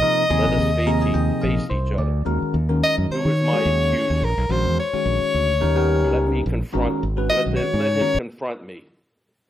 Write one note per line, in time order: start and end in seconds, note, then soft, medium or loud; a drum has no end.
0.00 0.22 C3 medium
0.00 0.22 F3 medium
0.00 0.23 A#3 medium
0.00 0.22 D#4 medium
0.00 0.22 A#4 medium
0.00 1.69 D#5 loud
0.30 0.45 D#2 medium
0.30 0.69 C3 medium
0.30 0.69 F3 medium
0.30 0.70 A#3 medium
0.30 0.70 D#4 medium
0.30 0.70 G#4 loud
0.46 0.58 A#1 medium
0.58 1.11 D#2 medium
0.86 1.63 C3 medium
0.86 1.64 F3 medium
0.86 1.64 A#3 medium
0.86 1.64 D#4 medium
0.86 1.64 G#4 loud
0.86 1.01 A#5 medium
1.02 1.14 G#5 medium
1.14 1.29 D#2 medium
1.14 1.40 G5 medium
1.42 1.58 A#1 medium
1.42 1.68 F5 medium
1.70 1.96 C2 medium
1.70 1.96 C5 medium
1.98 2.23 D2 medium
1.98 2.25 D5 medium
2.25 2.41 D#2 medium
2.25 2.54 D#3 medium
2.25 2.55 G#3 medium
2.25 2.55 C#4 medium
2.25 2.55 F#4 medium
2.25 2.55 A#4 medium
2.42 muted fingered electric bass stroke soft
2.54 2.81 D#2 medium
2.69 3.27 D#3 medium
2.69 3.27 G#3 medium
2.69 3.27 C#4 medium
2.69 3.27 F#4 medium
2.69 3.27 A#4 medium
2.84 2.96 D#5 medium
2.98 3.10 F#2 medium
3.10 4.26 C#5 loud
3.10 muted fingered electric bass stroke soft
3.25 3.52 D#3 medium
3.52 4.19 D#3 medium
3.52 4.19 G#3 medium
3.52 4.19 C#4 medium
3.52 4.19 F#4 medium
3.52 4.19 G#4 medium
3.65 3.92 D#2 medium
4.10 4.21 D#2 medium
4.22 4.37 A#1 medium
4.22 4.53 A#4 medium
4.38 4.49 B1 medium
4.49 4.64 A#1 medium
4.49 4.79 D#3 medium
4.49 4.79 G#3 medium
4.49 4.79 C#4 medium
4.49 4.79 F#4 medium
4.49 4.79 A#4 medium
4.49 4.79 C5 medium
4.65 4.77 E2 medium
4.80 6.43 C#5 medium
4.93 5.51 D#3 medium
4.93 5.51 G#3 medium
4.93 5.51 C#4 medium
4.93 5.51 F#4 medium
4.93 5.51 C#5 medium
4.93 muted fingered electric bass stroke soft
5.05 5.21 A#1 medium
5.34 5.61 D2 medium
5.61 6.07 D#2 medium
5.61 5.74 G3 medium
5.61 5.74 B3 medium
5.61 5.74 C#4 medium
5.61 5.75 D#4 medium
5.61 5.75 A#4 medium
5.76 6.42 G3 medium
5.76 6.42 B3 medium
5.76 6.42 C#4 medium
5.76 6.43 D#4 medium
5.76 6.43 A#4 medium
6.07 6.44 C#2 medium
6.46 6.61 A#1 medium
6.73 6.89 G#1 medium
6.73 7.02 D#3 medium
6.73 7.02 G#3 medium
6.73 7.03 C#4 medium
6.73 7.02 F#4 medium
6.73 7.03 A#4 medium
6.91 muted fingered electric bass stroke soft
7.03 7.29 G#1 medium
7.17 7.74 D#3 medium
7.17 7.75 G#3 medium
7.17 7.75 C#4 medium
7.17 7.75 F#4 medium
7.17 7.75 B4 medium
7.30 7.43 D#5 medium
7.46 7.58 B1 medium
7.57 8.19 C#5 medium
7.57 muted fingered electric bass stroke soft
7.74 8.00 G#2 medium
8.00 8.19 D#3 medium
8.00 8.19 G#3 medium
8.00 8.19 C#4 medium
8.00 8.19 F#4 medium
8.00 8.19 A#4 medium
8.14 8.19 G#1 medium